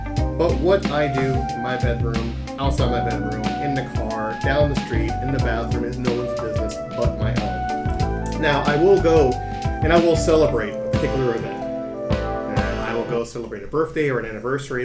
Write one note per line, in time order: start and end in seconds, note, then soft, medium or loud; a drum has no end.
0.00 0.14 G1 medium
0.00 0.13 A#3 medium
0.00 0.14 D4 medium
0.00 0.14 D#4 medium
0.00 0.15 G4 medium
0.00 0.15 C5 medium
0.00 0.51 G5 medium
0.06 0.15 D4 medium
0.16 1.17 C2 loud
0.16 2.74 A#3 medium
0.16 2.75 D4 medium
0.16 2.75 D#4 medium
0.16 0.32 D#4 medium
0.16 2.76 G4 medium
0.16 kick loud
0.16 closed hi-hat medium
0.21 2.76 C5 medium
0.49 0.65 C4 medium
0.49 kick loud
0.49 snare soft
0.49 closed hi-hat medium
0.83 0.98 C4 medium
0.83 1.39 F5 loud
0.83 snare loud
0.83 closed hi-hat medium
1.15 1.62 D2 loud
1.15 muted clean electric guitar stroke soft
1.15 open hi-hat soft
1.34 1.45 A#3 medium
1.34 2.01 G5 loud
1.34 kick medium
1.49 closed hi-hat medium
1.69 snare soft
1.80 1.99 C2 medium
1.80 1.95 A3 medium
1.80 kick loud
1.80 closed hi-hat medium
2.00 2.12 C3 medium
2.00 kick medium
2.14 2.43 C2 loud
2.14 muted clean electric guitar stroke soft
2.14 snare loud
2.14 closed hi-hat medium
2.47 2.61 C4 medium
2.47 closed hi-hat medium
2.64 2.77 C2 loud
2.64 2.76 D4 medium
2.64 kick medium
2.78 3.78 B1 loud
2.78 7.96 B2 medium
2.78 5.35 A3 medium
2.78 13.18 A3 medium
2.78 7.97 B3 medium
2.78 5.36 C#4 medium
2.78 5.36 D4 medium
2.78 2.93 E4 medium
2.78 7.97 F#4 medium
2.78 5.37 F#4 medium
2.78 3.81 F#5 loud
2.78 kick loud
2.78 closed hi-hat medium
2.82 2.88 A#4 medium
2.88 5.40 B4 medium
3.11 3.26 D4 medium
3.11 closed hi-hat medium
3.32 closed hi-hat soft
3.44 3.59 D4 medium
3.44 snare loud
3.44 closed hi-hat medium
3.76 4.34 A1 medium
3.76 5.11 G#5 loud
3.76 muted clean electric guitar stroke soft
3.76 closed hi-hat medium
3.95 4.06 E4 medium
3.95 kick medium
3.95 closed hi-hat soft
4.10 closed hi-hat medium
4.30 snare soft
4.41 4.57 E4 medium
4.41 muted fingered electric bass stroke soft
4.41 kick medium
4.41 closed hi-hat medium
4.61 4.73 A1 medium
4.61 kick medium
4.75 snare loud
4.75 closed hi-hat medium
4.93 5.06 B1 medium
4.93 5.05 D4 medium
4.93 kick medium
5.08 5.40 F#1 medium
5.08 5.74 F#5 loud
5.08 muted clean electric guitar stroke soft
5.08 closed hi-hat medium
5.28 5.37 D4 medium
5.39 6.39 B1 loud
5.39 7.64 A3 medium
5.39 7.64 B3 medium
5.39 7.65 D4 medium
5.39 5.55 E4 medium
5.39 7.65 F#4 medium
5.39 kick loud
5.39 closed hi-hat medium
5.43 7.66 B4 medium
5.71 5.87 D4 medium
5.71 kick loud
5.71 closed hi-hat medium
5.93 closed hi-hat soft
6.05 6.20 D4 medium
6.05 6.61 D5 medium
6.05 snare loud
6.05 closed hi-hat medium
6.37 6.83 C#2 loud
6.37 muted clean electric guitar stroke soft
6.37 closed hi-hat medium
6.56 6.68 E4 medium
6.56 7.23 E5 loud
6.56 kick medium
6.56 closed hi-hat soft
6.71 closed hi-hat medium
6.91 snare soft
7.02 7.21 B1 medium
7.02 7.18 E4 medium
7.02 kick medium
7.02 closed hi-hat medium
7.22 7.38 B2 loud
7.22 kick medium
7.36 7.64 B1 medium
7.36 8.05 F#5 loud
7.36 muted clean electric guitar stroke soft
7.36 snare loud
7.36 closed hi-hat medium
7.67 7.98 A3 medium
7.67 8.00 C#4 soft
7.67 8.01 D4 soft
7.67 7.83 D4 medium
7.67 8.01 F#4 soft
7.67 8.01 A4 medium
7.67 closed hi-hat medium
7.85 7.98 E1 loud
7.85 7.98 E4 medium
7.85 kick medium
7.99 8.95 A1 loud
7.99 13.18 C3 medium
7.99 10.57 A3 medium
7.99 13.18 C4 medium
7.99 10.57 C4 medium
7.99 10.58 E4 medium
7.99 8.16 E4 medium
7.99 10.59 G4 medium
7.99 10.58 G4 medium
7.99 10.59 B4 medium
7.99 kick loud
7.99 closed hi-hat loud
8.04 8.24 G5 loud
8.22 8.34 A5 loud
8.32 8.48 D4 medium
8.32 8.69 A5 loud
8.32 closed hi-hat medium
8.53 closed hi-hat soft
8.65 8.81 D4 medium
8.65 9.35 F#5 loud
8.65 snare loud
8.65 closed hi-hat medium
8.97 9.56 G1 loud
8.97 muted clean electric guitar stroke soft
8.97 closed hi-hat medium
9.16 9.28 E4 medium
9.16 kick medium
9.16 closed hi-hat soft
9.32 9.97 G5 loud
9.32 closed hi-hat medium
9.52 snare soft
9.62 9.78 E4 medium
9.62 kick loud
9.62 closed hi-hat medium
9.66 muted fingered electric bass stroke medium
9.82 9.94 G1 medium
9.82 kick medium
9.96 10.65 E5 loud
9.96 snare loud
9.96 closed hi-hat medium
10.15 10.27 A1 medium
10.15 10.26 D4 medium
10.15 kick medium
10.29 10.58 E1 loud
10.29 muted clean electric guitar stroke soft
10.29 closed hi-hat medium
10.49 10.58 D4 medium
10.62 13.18 A4 medium
10.62 11.17 C5 loud
10.93 11.17 A1 loud
10.93 11.17 A3 loud
10.93 11.17 C4 loud
10.93 11.18 E4 loud
10.93 11.18 G4 loud
10.93 11.19 B4 loud
10.93 kick loud
10.93 snare loud
10.93 crash medium
11.15 11.63 G5 loud
11.62 11.93 E5 medium
11.94 12.61 D5 medium
12.10 12.32 A1 loud
12.10 12.32 A3 loud
12.10 12.32 C4 loud
12.10 12.33 E4 medium
12.10 12.33 G4 loud
12.10 12.34 B4 loud
12.10 kick loud
12.10 snare loud
12.56 12.81 A1 loud
12.56 12.79 A3 loud
12.56 12.80 C4 loud
12.56 12.80 E4 loud
12.56 12.81 G4 loud
12.56 12.82 B4 loud
12.56 kick loud
12.56 snare loud
12.56 crash medium
12.60 13.10 E5 medium